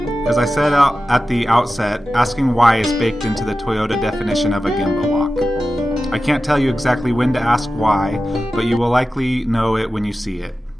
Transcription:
0.00 3.91 D3 medium
0.00 0.39 G3 medium
0.05 0.56 D2 medium
0.05 0.24 A4 medium
0.26 0.43 D5 medium
0.40 0.94 G3 soft
0.44 0.63 A4 medium
0.60 1.11 D2 medium
0.60 1.72 G4 loud
0.95 2.84 G3 soft
1.15 1.66 D2 medium
1.70 2.21 G2 medium
2.06 3.20 B3 soft
2.25 2.77 G2 medium
2.25 3.02 B4 soft
2.81 3.32 G2 medium
2.81 3.01 D4 loud
3.02 3.19 E4 medium
3.20 3.37 G4 medium
3.35 3.87 G2 medium
3.35 3.72 G4 medium
3.90 4.42 G#2 medium
3.90 4.10 G4 loud
4.13 4.30 F4 loud
4.31 4.48 D4 loud
4.46 4.97 G#2 medium
4.66 4.84 G4 loud
4.81 5.03 D4 soft
4.86 5.03 F4 medium
5.02 5.53 G#2 medium
5.02 5.21 D4 loud
5.36 6.10 B4 medium
5.41 5.60 G4 medium
5.56 5.91 F2 medium
5.60 5.77 F4 loud
5.78 5.96 D4 medium
5.91 6.12 E2 medium
5.96 7.61 C4 loud
6.13 6.64 D2 medium
6.48 6.67 D3 soft
6.67 7.18 D2 medium
6.67 7.01 D3 medium
7.02 7.22 D3 soft
7.22 7.74 D2 medium
7.22 7.57 D3 medium
7.58 8.33 D3 soft
7.78 8.12 F#2 medium
8.12 8.33 G2 medium
8.34 8.77 A2 medium
8.34 8.52 G4 loud
8.53 8.71 F4 loud
8.72 8.77 C4 medium

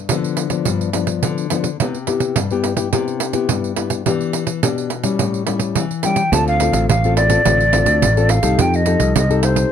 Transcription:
0.09 0.64 D3 medium
0.09 0.48 F3 soft
0.09 0.48 B3 medium
0.09 0.48 D4 medium
0.09 pandeiro medium
0.24 pandeiro soft
0.37 pandeiro medium
0.50 0.89 F3 medium
0.50 0.90 B3 medium
0.50 0.90 D4 medium
0.50 pandeiro medium
0.65 1.20 G2 medium
0.65 pandeiro medium
0.81 pandeiro soft
0.93 1.46 F3 medium
0.93 1.47 B3 medium
0.93 1.47 D4 medium
0.93 pandeiro medium
1.07 pandeiro medium
1.23 1.77 D3 medium
1.23 pandeiro medium
1.38 pandeiro soft
1.50 1.68 F3 medium
1.50 1.68 B3 medium
1.50 1.68 D4 medium
1.50 pandeiro medium
1.64 pandeiro medium
1.80 2.34 C3 medium
1.80 1.97 B3 medium
1.80 1.97 E4 soft
1.80 1.97 G4 medium
1.80 pandeiro medium
1.94 pandeiro soft
2.07 2.34 B3 medium
2.07 2.34 E4 soft
2.07 2.35 G4 medium
2.07 pandeiro medium
2.20 pandeiro medium
2.36 2.90 G2 medium
2.36 pandeiro medium
2.51 2.75 B3 medium
2.51 2.75 E4 medium
2.51 2.75 G4 medium
2.51 pandeiro soft
2.64 pandeiro medium
2.77 2.87 B3 medium
2.77 2.88 E4 medium
2.77 2.88 G4 medium
2.77 pandeiro medium
2.93 3.47 C3 medium
2.93 3.19 B3 medium
2.93 3.20 E4 medium
2.93 3.20 G4 medium
2.93 pandeiro medium
3.08 pandeiro soft
3.20 pandeiro medium
3.33 3.72 B3 medium
3.33 3.73 E4 medium
3.33 3.73 G4 medium
3.33 pandeiro medium
3.49 4.04 G2 medium
3.49 pandeiro medium
3.64 pandeiro soft
3.76 4.01 B3 soft
3.76 4.02 E4 medium
3.76 4.02 G4 medium
3.76 pandeiro medium
3.90 pandeiro medium
4.06 4.60 E3 medium
4.06 4.43 B3 soft
4.06 4.43 D4 medium
4.06 4.43 G4 medium
4.06 pandeiro medium
4.21 pandeiro soft
4.33 pandeiro medium
4.47 pandeiro medium
4.63 5.17 B2 medium
4.63 4.89 B3 medium
4.63 4.89 D4 soft
4.63 4.90 G4 medium
4.63 pandeiro medium
4.78 pandeiro soft
4.90 pandeiro medium
5.04 5.42 G3 medium
5.04 5.43 C#4 medium
5.04 5.43 E4 medium
5.04 pandeiro medium
5.19 5.73 A2 medium
5.19 pandeiro medium
5.34 pandeiro soft
5.47 5.84 G3 medium
5.47 5.84 C#4 medium
5.47 5.84 E4 medium
5.47 pandeiro medium
5.59 pandeiro medium
5.75 6.30 E3 medium
5.75 pandeiro medium
5.91 pandeiro soft
6.03 6.21 G3 medium
6.03 6.21 C#4 soft
6.03 6.21 E4 medium
6.03 6.34 G5 medium
6.03 pandeiro medium
6.16 pandeiro medium
6.32 6.68 D2 medium
6.32 6.87 D3 medium
6.32 6.57 C4 medium
6.32 6.57 F4 medium
6.32 6.57 A4 medium
6.32 6.47 A5 loud
6.32 pandeiro medium
6.48 6.87 F5 loud
6.48 pandeiro soft
6.60 6.87 C4 medium
6.60 6.88 F4 medium
6.60 6.88 A4 medium
6.60 pandeiro medium
6.73 6.86 A1 medium
6.73 pandeiro medium
6.89 7.37 A1 medium
6.89 7.43 A2 medium
6.89 7.16 F5 loud
6.89 pandeiro medium
7.04 7.28 C4 medium
7.04 7.28 F4 medium
7.04 7.28 A4 medium
7.04 pandeiro soft
7.17 8.32 D5 medium
7.17 pandeiro medium
7.30 7.40 C4 medium
7.30 7.41 F4 medium
7.30 7.41 A4 medium
7.30 pandeiro medium
7.45 7.82 A1 medium
7.45 8.00 D3 medium
7.45 7.63 C4 medium
7.45 7.63 F4 medium
7.45 7.63 A4 medium
7.45 pandeiro medium
7.60 pandeiro soft
7.73 8.11 C4 medium
7.73 8.12 F4 medium
7.73 8.12 A4 medium
7.73 pandeiro medium
7.86 8.04 D2 medium
7.86 pandeiro medium
8.02 8.38 A1 medium
8.02 8.56 A2 medium
8.02 pandeiro medium
8.17 8.40 C4 medium
8.17 8.40 F4 medium
8.17 8.41 A4 medium
8.17 pandeiro soft
8.29 8.62 F5 medium
8.29 pandeiro medium
8.43 8.56 C2 medium
8.43 8.82 D#4 medium
8.43 8.82 G4 medium
8.43 8.82 A4 medium
8.43 pandeiro medium
8.58 8.95 F2 medium
8.58 9.12 F3 medium
8.58 8.77 G5 medium
8.58 pandeiro medium
8.74 9.17 D#5 medium
8.74 pandeiro soft
8.86 9.24 D#4 medium
8.86 9.25 G4 medium
8.86 9.25 A4 medium
8.86 pandeiro medium
9.00 9.13 C2 medium
9.00 pandeiro medium
9.15 9.64 C2 medium
9.15 9.69 C3 medium
9.15 9.43 D#5 medium
9.15 pandeiro medium
9.30 9.68 D#4 medium
9.30 9.68 G4 medium
9.30 9.68 A4 medium
9.30 pandeiro soft
9.43 9.72 C5 medium
9.43 pandeiro medium
9.56 pandeiro medium

